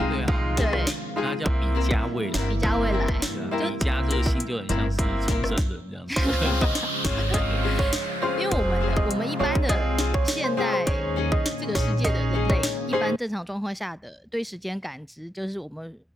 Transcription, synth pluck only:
6.16 6.34 C5 loud
6.62 6.70 D#5 medium
7.05 7.14 C#5 medium
7.34 7.44 D#5 medium
7.79 7.88 C#5 medium
8.23 8.32 C5 medium
8.52 8.70 C5 loud
8.97 9.05 D#5 medium
9.40 9.50 C#5 medium
9.70 9.79 D#5 medium
10.14 10.23 C#5 medium
10.44 10.52 C5 medium
10.73 10.82 C5 medium
10.87 11.05 C#5 loud
11.32 11.40 D#5 medium
11.75 11.85 C#5 medium
12.04 12.14 D#5 medium
12.49 12.58 C#5 medium
12.93 13.03 C5 medium

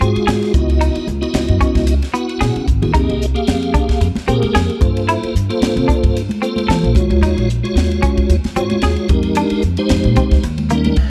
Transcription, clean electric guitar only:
0.01 0.24 C4 medium
0.27 0.50 G#4 medium
0.81 1.04 D#4 medium
1.61 1.84 C#4 medium
2.14 2.37 B3 medium
2.41 2.64 G#4 medium
2.94 3.17 D#4 medium
3.74 3.97 D4 medium
4.28 4.51 C4 medium
4.55 4.78 G#4 medium
5.09 5.31 E4 medium
5.88 6.11 D4 medium
6.42 6.65 C4 medium
6.68 6.92 A4 medium
7.23 7.46 D#4 medium
8.02 8.25 C#4 medium
8.56 8.79 C4 medium
8.83 9.06 G#4 medium
9.37 9.60 D4 medium
10.17 10.40 C4 medium
10.71 10.93 A#3 medium

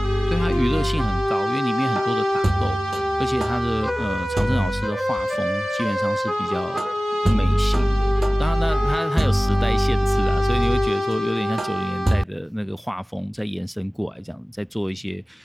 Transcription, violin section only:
0.00 0.47 G#4 medium
0.51 0.99 F4 medium
0.99 3.88 G4 medium
3.88 4.98 B4 medium
4.99 5.33 C5 medium
5.33 5.81 D5 medium
5.81 6.29 C5 medium
6.29 6.51 G#4 medium
6.52 6.77 G4 medium
6.76 7.73 G#4 medium
7.74 8.12 G4 medium
8.15 8.22 G#4 medium
8.22 9.17 G4 medium
9.18 12.23 G4 medium

